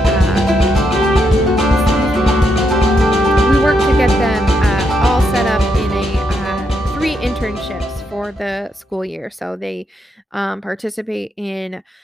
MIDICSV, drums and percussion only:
0, 0, Header, 1, 2, 480
1, 0, Start_track
1, 0, Key_signature, 1, "major"
1, 0, Tempo, 554017
1, 660, Time_signature, 4, 2, 24, 8
1, 8776, End_track
2, 0, Start_track
2, 0, Title_t, "Drums"
2, 40, Note_on_c, 9, 36, 68
2, 43, Note_on_c, 9, 37, 68
2, 126, Note_off_c, 9, 36, 0
2, 129, Note_off_c, 9, 37, 0
2, 178, Note_on_c, 9, 36, 92
2, 179, Note_on_c, 9, 42, 67
2, 264, Note_off_c, 9, 36, 0
2, 266, Note_off_c, 9, 42, 0
2, 307, Note_on_c, 9, 37, 68
2, 307, Note_on_c, 9, 42, 31
2, 393, Note_off_c, 9, 37, 0
2, 393, Note_off_c, 9, 42, 0
2, 411, Note_on_c, 9, 42, 54
2, 497, Note_off_c, 9, 42, 0
2, 521, Note_on_c, 9, 36, 65
2, 522, Note_on_c, 9, 37, 64
2, 522, Note_on_c, 9, 42, 30
2, 608, Note_off_c, 9, 36, 0
2, 609, Note_off_c, 9, 37, 0
2, 609, Note_off_c, 9, 42, 0
2, 657, Note_on_c, 9, 36, 67
2, 659, Note_on_c, 9, 42, 71
2, 744, Note_off_c, 9, 36, 0
2, 746, Note_off_c, 9, 42, 0
2, 785, Note_on_c, 9, 37, 64
2, 871, Note_off_c, 9, 37, 0
2, 892, Note_on_c, 9, 42, 51
2, 978, Note_off_c, 9, 42, 0
2, 999, Note_on_c, 9, 37, 64
2, 1001, Note_on_c, 9, 36, 68
2, 1086, Note_off_c, 9, 37, 0
2, 1088, Note_off_c, 9, 36, 0
2, 1138, Note_on_c, 9, 36, 87
2, 1140, Note_on_c, 9, 42, 66
2, 1225, Note_off_c, 9, 36, 0
2, 1227, Note_off_c, 9, 42, 0
2, 1266, Note_on_c, 9, 42, 32
2, 1353, Note_off_c, 9, 42, 0
2, 1370, Note_on_c, 9, 37, 71
2, 1370, Note_on_c, 9, 42, 54
2, 1457, Note_off_c, 9, 37, 0
2, 1457, Note_off_c, 9, 42, 0
2, 1481, Note_on_c, 9, 36, 69
2, 1481, Note_on_c, 9, 42, 34
2, 1568, Note_off_c, 9, 36, 0
2, 1568, Note_off_c, 9, 42, 0
2, 1617, Note_on_c, 9, 36, 71
2, 1617, Note_on_c, 9, 37, 71
2, 1617, Note_on_c, 9, 42, 68
2, 1703, Note_off_c, 9, 37, 0
2, 1703, Note_off_c, 9, 42, 0
2, 1704, Note_off_c, 9, 36, 0
2, 1743, Note_on_c, 9, 42, 33
2, 1829, Note_off_c, 9, 42, 0
2, 1846, Note_on_c, 9, 42, 50
2, 1933, Note_off_c, 9, 42, 0
2, 1958, Note_on_c, 9, 37, 69
2, 1958, Note_on_c, 9, 42, 31
2, 1960, Note_on_c, 9, 36, 65
2, 2045, Note_off_c, 9, 37, 0
2, 2045, Note_off_c, 9, 42, 0
2, 2047, Note_off_c, 9, 36, 0
2, 2093, Note_on_c, 9, 42, 67
2, 2096, Note_on_c, 9, 36, 93
2, 2179, Note_off_c, 9, 42, 0
2, 2183, Note_off_c, 9, 36, 0
2, 2215, Note_on_c, 9, 37, 67
2, 2215, Note_on_c, 9, 42, 30
2, 2301, Note_off_c, 9, 37, 0
2, 2301, Note_off_c, 9, 42, 0
2, 2323, Note_on_c, 9, 42, 50
2, 2410, Note_off_c, 9, 42, 0
2, 2436, Note_on_c, 9, 37, 69
2, 2440, Note_on_c, 9, 36, 68
2, 2523, Note_off_c, 9, 37, 0
2, 2527, Note_off_c, 9, 36, 0
2, 2573, Note_on_c, 9, 42, 60
2, 2578, Note_on_c, 9, 36, 69
2, 2659, Note_off_c, 9, 42, 0
2, 2664, Note_off_c, 9, 36, 0
2, 2697, Note_on_c, 9, 37, 64
2, 2697, Note_on_c, 9, 42, 28
2, 2784, Note_off_c, 9, 37, 0
2, 2784, Note_off_c, 9, 42, 0
2, 2808, Note_on_c, 9, 42, 47
2, 2894, Note_off_c, 9, 42, 0
2, 2918, Note_on_c, 9, 37, 70
2, 2918, Note_on_c, 9, 42, 30
2, 2922, Note_on_c, 9, 36, 70
2, 3004, Note_off_c, 9, 37, 0
2, 3004, Note_off_c, 9, 42, 0
2, 3009, Note_off_c, 9, 36, 0
2, 3057, Note_on_c, 9, 42, 57
2, 3058, Note_on_c, 9, 36, 84
2, 3144, Note_off_c, 9, 36, 0
2, 3144, Note_off_c, 9, 42, 0
2, 3182, Note_on_c, 9, 42, 27
2, 3269, Note_off_c, 9, 42, 0
2, 3284, Note_on_c, 9, 37, 71
2, 3284, Note_on_c, 9, 42, 47
2, 3371, Note_off_c, 9, 37, 0
2, 3371, Note_off_c, 9, 42, 0
2, 3395, Note_on_c, 9, 42, 30
2, 3399, Note_on_c, 9, 36, 66
2, 3481, Note_off_c, 9, 42, 0
2, 3485, Note_off_c, 9, 36, 0
2, 3534, Note_on_c, 9, 37, 68
2, 3534, Note_on_c, 9, 42, 69
2, 3536, Note_on_c, 9, 36, 70
2, 3621, Note_off_c, 9, 37, 0
2, 3621, Note_off_c, 9, 42, 0
2, 3623, Note_off_c, 9, 36, 0
2, 3659, Note_on_c, 9, 42, 33
2, 3746, Note_off_c, 9, 42, 0
2, 3764, Note_on_c, 9, 42, 49
2, 3850, Note_off_c, 9, 42, 0
2, 3877, Note_on_c, 9, 37, 69
2, 3879, Note_on_c, 9, 36, 72
2, 3964, Note_off_c, 9, 37, 0
2, 3966, Note_off_c, 9, 36, 0
2, 4016, Note_on_c, 9, 42, 67
2, 4017, Note_on_c, 9, 36, 89
2, 4103, Note_off_c, 9, 42, 0
2, 4104, Note_off_c, 9, 36, 0
2, 4145, Note_on_c, 9, 37, 66
2, 4145, Note_on_c, 9, 42, 33
2, 4231, Note_off_c, 9, 37, 0
2, 4231, Note_off_c, 9, 42, 0
2, 4251, Note_on_c, 9, 42, 51
2, 4338, Note_off_c, 9, 42, 0
2, 4361, Note_on_c, 9, 36, 67
2, 4362, Note_on_c, 9, 37, 63
2, 4362, Note_on_c, 9, 42, 32
2, 4448, Note_off_c, 9, 36, 0
2, 4449, Note_off_c, 9, 37, 0
2, 4449, Note_off_c, 9, 42, 0
2, 4499, Note_on_c, 9, 36, 68
2, 4504, Note_on_c, 9, 42, 67
2, 4586, Note_off_c, 9, 36, 0
2, 4590, Note_off_c, 9, 42, 0
2, 4628, Note_on_c, 9, 37, 62
2, 4628, Note_on_c, 9, 42, 30
2, 4715, Note_off_c, 9, 37, 0
2, 4715, Note_off_c, 9, 42, 0
2, 4735, Note_on_c, 9, 42, 49
2, 4822, Note_off_c, 9, 42, 0
2, 4843, Note_on_c, 9, 36, 65
2, 4850, Note_on_c, 9, 37, 66
2, 4850, Note_on_c, 9, 42, 32
2, 4930, Note_off_c, 9, 36, 0
2, 4937, Note_off_c, 9, 37, 0
2, 4937, Note_off_c, 9, 42, 0
2, 4978, Note_on_c, 9, 36, 84
2, 4980, Note_on_c, 9, 42, 63
2, 5065, Note_off_c, 9, 36, 0
2, 5066, Note_off_c, 9, 42, 0
2, 5211, Note_on_c, 9, 37, 63
2, 5211, Note_on_c, 9, 42, 48
2, 5297, Note_off_c, 9, 37, 0
2, 5297, Note_off_c, 9, 42, 0
2, 5322, Note_on_c, 9, 36, 66
2, 5408, Note_off_c, 9, 36, 0
2, 5459, Note_on_c, 9, 36, 65
2, 5463, Note_on_c, 9, 37, 64
2, 5463, Note_on_c, 9, 42, 62
2, 5545, Note_off_c, 9, 36, 0
2, 5549, Note_off_c, 9, 37, 0
2, 5549, Note_off_c, 9, 42, 0
2, 5694, Note_on_c, 9, 42, 47
2, 5781, Note_off_c, 9, 42, 0
2, 5801, Note_on_c, 9, 36, 66
2, 5803, Note_on_c, 9, 37, 69
2, 5803, Note_on_c, 9, 42, 29
2, 5888, Note_off_c, 9, 36, 0
2, 5889, Note_off_c, 9, 37, 0
2, 5889, Note_off_c, 9, 42, 0
2, 5938, Note_on_c, 9, 36, 82
2, 5944, Note_on_c, 9, 42, 65
2, 6025, Note_off_c, 9, 36, 0
2, 6030, Note_off_c, 9, 42, 0
2, 6067, Note_on_c, 9, 37, 62
2, 6067, Note_on_c, 9, 42, 29
2, 6154, Note_off_c, 9, 37, 0
2, 6154, Note_off_c, 9, 42, 0
2, 6171, Note_on_c, 9, 42, 48
2, 6258, Note_off_c, 9, 42, 0
2, 6279, Note_on_c, 9, 37, 59
2, 6279, Note_on_c, 9, 42, 25
2, 6280, Note_on_c, 9, 36, 64
2, 6366, Note_off_c, 9, 37, 0
2, 6366, Note_off_c, 9, 42, 0
2, 6367, Note_off_c, 9, 36, 0
2, 6412, Note_on_c, 9, 42, 57
2, 6415, Note_on_c, 9, 36, 57
2, 6498, Note_off_c, 9, 42, 0
2, 6502, Note_off_c, 9, 36, 0
2, 6540, Note_on_c, 9, 37, 60
2, 6627, Note_off_c, 9, 37, 0
2, 6647, Note_on_c, 9, 42, 44
2, 6734, Note_off_c, 9, 42, 0
2, 6756, Note_on_c, 9, 37, 63
2, 6756, Note_on_c, 9, 42, 27
2, 6759, Note_on_c, 9, 36, 64
2, 6843, Note_off_c, 9, 37, 0
2, 6843, Note_off_c, 9, 42, 0
2, 6846, Note_off_c, 9, 36, 0
2, 6891, Note_on_c, 9, 42, 54
2, 6896, Note_on_c, 9, 36, 75
2, 6978, Note_off_c, 9, 42, 0
2, 6983, Note_off_c, 9, 36, 0
2, 7021, Note_on_c, 9, 42, 28
2, 7107, Note_off_c, 9, 42, 0
2, 7128, Note_on_c, 9, 37, 65
2, 7128, Note_on_c, 9, 42, 43
2, 7215, Note_off_c, 9, 37, 0
2, 7215, Note_off_c, 9, 42, 0
2, 7241, Note_on_c, 9, 42, 27
2, 7242, Note_on_c, 9, 36, 65
2, 7328, Note_off_c, 9, 42, 0
2, 7329, Note_off_c, 9, 36, 0
2, 7377, Note_on_c, 9, 37, 65
2, 7377, Note_on_c, 9, 42, 59
2, 7378, Note_on_c, 9, 36, 62
2, 7464, Note_off_c, 9, 37, 0
2, 7464, Note_off_c, 9, 42, 0
2, 7465, Note_off_c, 9, 36, 0
2, 7612, Note_on_c, 9, 42, 42
2, 7699, Note_off_c, 9, 42, 0
2, 7720, Note_on_c, 9, 37, 62
2, 7720, Note_on_c, 9, 42, 28
2, 7721, Note_on_c, 9, 36, 60
2, 7806, Note_off_c, 9, 37, 0
2, 7806, Note_off_c, 9, 42, 0
2, 7808, Note_off_c, 9, 36, 0
2, 7855, Note_on_c, 9, 42, 59
2, 7858, Note_on_c, 9, 36, 82
2, 7941, Note_off_c, 9, 42, 0
2, 7944, Note_off_c, 9, 36, 0
2, 7983, Note_on_c, 9, 37, 58
2, 8070, Note_off_c, 9, 37, 0
2, 8090, Note_on_c, 9, 42, 44
2, 8176, Note_off_c, 9, 42, 0
2, 8203, Note_on_c, 9, 36, 60
2, 8203, Note_on_c, 9, 37, 58
2, 8289, Note_off_c, 9, 37, 0
2, 8290, Note_off_c, 9, 36, 0
2, 8776, End_track
0, 0, End_of_file